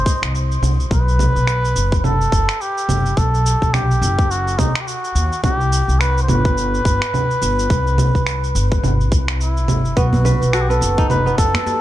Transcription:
Already playing: muted trumpet C5
0.06 kick, shaker
0.22 upright bass C2, finger snap, shaker
0.35 shaker
0.52 shaker
0.62 upright bass C2, low conga, shaker
0.80 shaker
0.91 upright bass B1, muted trumpet B4, kick, shaker
1.08 shaker
1.19 low conga, shaker
1.35 upright bass B1, shaker
1.47 finger snap, shaker
1.65 shaker
1.75 upright bass F#1, shaker
1.92 kick, shaker
1.98 muted trumpet B4
2.04 muted trumpet A4, low conga, shaker
2.21 shaker
2.32 upright bass F#1, kick, shaker
2.49 finger snap, shaker
2.61 muted trumpet G4, shaker
2.78 shaker
2.88 upright bass F#1, low conga, shaker
3.06 shaker
3.17 upright bass B1, muted trumpet A4, kick, shaker
3.34 shaker
3.46 shaker
3.62 upright bass B1, kick, shaker
3.74 muted trumpet G4, finger snap, low conga, shaker
3.91 shaker
4.02 upright bass F#1, shaker
4.19 kick, shaker
4.31 muted trumpet F#4, shaker
4.47 shaker
4.59 muted trumpet D#4, kick, low conga, shaker
4.75 finger snap, shaker
4.81 muted trumpet G4
4.87 muted trumpet F#4, shaker
5.04 shaker
5.15 upright bass D#2, shaker
5.32 shaker
5.43 upright bass C2, muted trumpet G4, kick, low conga, shaker
5.61 shaker
5.72 shaker
5.88 upright bass C2, shaker
6.00 muted trumpet B4, finger snap, shaker
6.18 shaker
6.23 muted trumpet C5
6.28 upright bass G1, muted trumpet B4, low conga, shaker
6.45 kick, shaker
6.57 shaker
6.74 shaker
6.85 upright bass G1, kick, shaker
7.02 finger snap, shaker
7.14 low conga, shaker
7.31 shaker
7.42 upright bass G1, shaker
7.59 shaker
7.70 upright bass C2, kick, shaker
7.87 shaker
7.98 low conga, shaker
8.15 upright bass C2, kick, shaker
8.27 finger snap, shaker
8.44 shaker
8.55 upright bass G1, shaker
8.72 kick, shaker
8.83 upright bass G1, low conga, shaker
9.01 shaker
9.12 upright bass C2, kick, shaker
9.28 finger snap, shaker
9.41 muted trumpet E4, shaker
9.57 shaker
9.68 upright bass G1, low conga, shaker
9.85 shaker
9.97 upright bass B1, kora B3, muted trumpet F#4, kick, shaker
10.13 djembe tone, djembe bass, shaker
10.25 kora B4, low conga, shaker
10.41 upright bass B1, shaker
10.53 kora F#4, muted trumpet A4, finger snap, shaker
10.61 muted trumpet G4
10.69 kora B3, muted trumpet A4, shaker
10.81 upright bass F#1, shaker
10.98 kora D#4, kick, shaker
11.10 muted trumpet B4, low conga, shaker
11.26 kora B3, shaker
11.38 upright bass F#1, muted trumpet A4, kick, djembe slap, shaker
11.54 kora A4, finger snap, djembe bass, shaker
11.66 djembe tone, shaker

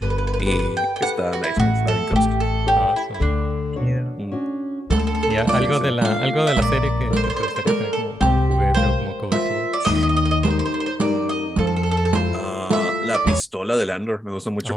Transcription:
Already playing: upright bass G1, nylon-string guitar G3
0.02 mandolin B4
0.10 mandolin B4
0.18 mandolin B4
0.27 mandolin B4
0.34 mandolin B4
0.40 mandolin B4
0.46 nylon-string guitar G4 A4 B4, mandolin B4
0.52 mandolin B4
0.59 mandolin B4
0.77 mandolin G5
0.96 mandolin G5
1.01 nylon-string guitar G4 A4 B4, mandolin F#5
1.33 mandolin F#4
1.44 mandolin E4
1.56 upright bass A1, nylon-string guitar A3, mandolin F#4
1.88 mandolin A4
2.12 upright bass A1, nylon-string guitar A3
2.16 mandolin G4
2.40 mandolin A4
2.66 nylon-string guitar G4 A4 C#5, mandolin G4
2.96 mandolin E4
3.14 mandolin E4
3.20 upright bass D2, nylon-string guitar D3, mandolin D4
3.76 nylon-string guitar D4 F#4 C#5
4.32 nylon-string guitar C#4 D4 F#4
4.90 upright bass D2, nylon-string guitar D3, mandolin A4, riq
4.99 mandolin A4
5.07 mandolin A4
5.15 mandolin A4
5.20 mandolin A4, riq
5.30 mandolin A4
5.38 mandolin A4
5.46 nylon-string guitar A3 D4 F4, mandolin D5, riq
6.01 nylon-string guitar A3 D4 F4, mandolin F5, riq
6.47 mandolin E5
6.57 upright bass A#1, nylon-string guitar A#3, riq
6.62 mandolin D5
6.86 riq
7.10 nylon-string guitar A4 A#4 D5, riq
7.17 mandolin C5
7.24 mandolin C5
7.30 mandolin C5
7.36 mandolin C5
7.43 mandolin C5
7.48 mandolin C5
7.56 mandolin C5
7.65 nylon-string guitar A4 A#4 D5, mandolin A#4, riq
7.93 mandolin A4
8.20 upright bass C2, nylon-string guitar C4, mandolin G4, riq
8.51 riq
8.74 nylon-string guitar A#4 C5 F5, mandolin C5, riq
9.31 nylon-string guitar F4 A#4 C5, mandolin E5, riq
9.73 mandolin D5
9.85 upright bass D#2, nylon-string guitar D#3, mandolin D#5, riq
9.95 mandolin D#5
10.03 mandolin D#5
10.09 mandolin D#5
10.16 mandolin D#5, riq
10.25 mandolin D#5
10.31 mandolin D#5
10.43 nylon-string guitar D#4 G4 A#4, mandolin C5, riq
10.50 mandolin C5
10.59 mandolin C5
10.66 mandolin C5
10.72 mandolin C5, riq
10.80 mandolin C5
10.86 mandolin C5
10.99 nylon-string guitar D#4 G4 A#4, mandolin D5, riq
11.29 mandolin D#5
11.56 upright bass F2, nylon-string guitar F3, mandolin A4, riq
11.67 mandolin A4
11.76 mandolin A4
11.83 mandolin A4, riq
11.91 mandolin A4
11.97 mandolin A4
12.05 mandolin A4
12.13 nylon-string guitar E4 F4 A4, mandolin C5, riq
12.69 nylon-string guitar E4 F4 A4, mandolin E5, riq
13.14 mandolin D5
13.24 upright bass E2, nylon-string guitar E3, mandolin C#5, riq

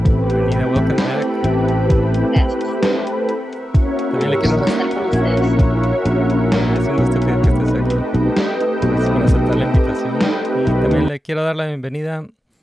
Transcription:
Already playing: fretless electric bass A1, string machine C4 A4 G5 B5
0.04 analog polysynth A3 C4 E4 G4 B4, kick, closed hi-hat
0.30 closed hi-hat
0.52 closed hi-hat
0.76 fretless electric bass A1, closed hi-hat
0.98 snare, closed hi-hat
1.22 closed hi-hat
1.42 fretless electric bass A1, analog polysynth A3 C4 E4 G4 B4, closed hi-hat
1.68 closed hi-hat
1.90 kick, closed hi-hat
2.14 closed hi-hat
2.36 kick, closed hi-hat
2.61 closed hi-hat
2.82 snare, closed hi-hat
3.07 closed hi-hat
3.28 string machine A#4 E5 F#5 C#6, closed hi-hat
3.53 closed hi-hat
3.73 analog polysynth A#3 C#4 E4 F#4 C#5, kick, closed hi-hat
3.99 closed hi-hat
4.21 closed hi-hat
4.44 fretless electric bass A#1, closed hi-hat
4.67 snare, closed hi-hat
4.91 closed hi-hat
5.11 fretless electric bass A#1, analog polysynth A#3 C#4 E4 F#4 C#5, closed hi-hat
5.37 closed hi-hat
5.59 kick, closed hi-hat
5.84 closed hi-hat
6.05 fretless electric bass A#1, closed hi-hat
6.30 closed hi-hat
6.52 snare, closed hi-hat
6.76 closed hi-hat
6.98 fretless electric bass B1, closed hi-hat
7.22 closed hi-hat
7.42 analog polysynth A3 C4 D#4 G4 B4, string machine A4 D#5 G5, kick, closed hi-hat
7.68 closed hi-hat
7.90 closed hi-hat
8.14 fretless electric bass B1, closed hi-hat
8.36 snare, closed hi-hat
8.60 closed hi-hat
8.81 fretless electric bass B1, analog polysynth A3 C4 D#4 G4 B4, closed hi-hat
9.07 closed hi-hat
9.28 kick, closed hi-hat
9.53 closed hi-hat
9.74 kick, closed hi-hat
9.99 closed hi-hat
10.21 snare, closed hi-hat
10.45 closed hi-hat
10.67 fretless electric bass B1, closed hi-hat
10.91 fretless electric bass D#2, closed hi-hat

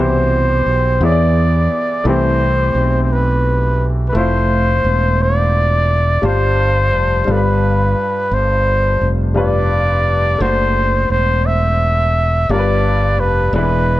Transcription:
Already playing: fingered electric bass C2, grand piano B2 E4
0.00 grand piano E3 G4 C5, trumpet C5
0.66 fingered electric bass B1
1.01 fingered electric bass E2, grand piano E3 B3 E4 G#4 C#5
1.05 trumpet D5
1.11 grand piano D5
2.04 fingered electric bass C2, grand piano E3 A3 E4 G4
2.09 grand piano C4, trumpet C5
2.75 fingered electric bass B1
3.03 trumpet C5
3.13 trumpet B4
4.08 trumpet B4
4.13 fingered electric bass F1, grand piano A3 E4
4.17 grand piano F4 C5, trumpet C5
4.84 fingered electric bass E1
5.22 trumpet D5
6.22 fingered electric bass G1, grand piano G2 G3 D4 F4 C5, trumpet C5
6.93 fingered electric bass F1
7.25 fingered electric bass G1, grand piano G2 G3 D4 F4
7.30 grand piano A4, trumpet B4
7.37 grand piano B5
8.31 fingered electric bass G1, trumpet C5
9.01 fingered electric bass F1
9.34 grand piano G2 G3 D4 F4 B4, trumpet D5
10.38 fingered electric bass F#1, grand piano A3 D4 F#4, trumpet C5
10.44 grand piano C5
11.10 fingered electric bass E1, trumpet C5
11.46 trumpet E5
12.49 fingered electric bass G1, grand piano G2 G3 D4 F4 A#4, trumpet D5
12.59 grand piano B4
13.18 fingered electric bass F1, trumpet B4
13.53 fingered electric bass E1, grand piano E3 G#3 D4 E4 B4, trumpet B4

